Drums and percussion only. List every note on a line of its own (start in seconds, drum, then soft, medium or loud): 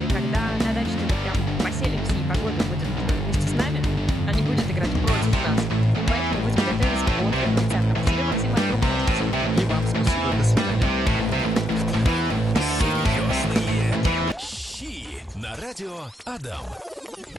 0.10 kick loud
0.10 open hi-hat medium
0.35 kick medium
0.35 open hi-hat medium
0.60 snare loud
0.60 open hi-hat medium
0.85 open hi-hat medium
0.98 snare soft
1.09 kick loud
1.09 open hi-hat medium
1.35 kick medium
1.35 open hi-hat medium
1.59 snare loud
1.59 open hi-hat medium
1.84 kick medium
1.84 open hi-hat medium
2.09 kick loud
2.09 open hi-hat medium
2.34 kick medium
2.34 snare soft
2.34 open hi-hat medium
2.60 snare loud
2.60 open hi-hat medium
2.84 open hi-hat medium
3.09 kick loud
3.09 open hi-hat medium
3.34 kick medium
3.34 open hi-hat medium
3.59 snare loud
3.59 open hi-hat medium
3.84 kick medium
3.84 open hi-hat medium
4.08 kick loud
4.08 open hi-hat medium
4.33 kick medium
4.33 snare soft
4.33 open hi-hat medium
4.58 snare loud
4.58 open hi-hat medium
4.83 snare medium
4.95 floor tom medium
5.07 kick loud
5.07 crash loud
5.07 crash medium
5.33 kick loud
5.33 crash medium
5.57 snare loud
5.57 crash medium
5.83 crash medium
6.08 kick loud
6.08 crash medium
6.33 crash medium
6.58 snare loud
6.58 crash medium
6.83 kick loud
6.83 crash medium
7.07 kick loud
7.07 crash medium
7.33 crash medium
7.57 snare loud
7.57 crash medium
7.82 crash medium
8.07 kick loud
8.07 crash medium
8.32 crash medium
8.57 snare loud
8.57 crash medium
8.82 kick loud
8.82 crash medium
9.07 kick loud
9.07 crash medium
9.33 crash medium
9.57 snare loud
9.57 crash medium
9.82 crash medium
10.07 kick loud
10.07 crash medium
10.32 crash medium
10.57 snare loud
10.57 crash medium
10.82 kick loud
10.82 crash medium
11.07 kick loud
11.07 crash medium
11.31 crash medium
11.56 snare loud
11.56 crash medium
11.81 crash medium
12.05 kick loud
12.05 crash medium
12.30 crash medium
12.55 snare loud
12.55 crash medium
12.81 kick loud
12.81 crash medium
13.05 kick loud
13.05 crash medium
13.31 crash medium
13.55 snare loud
13.55 crash loud
13.80 crash medium
14.05 kick loud
14.05 crash medium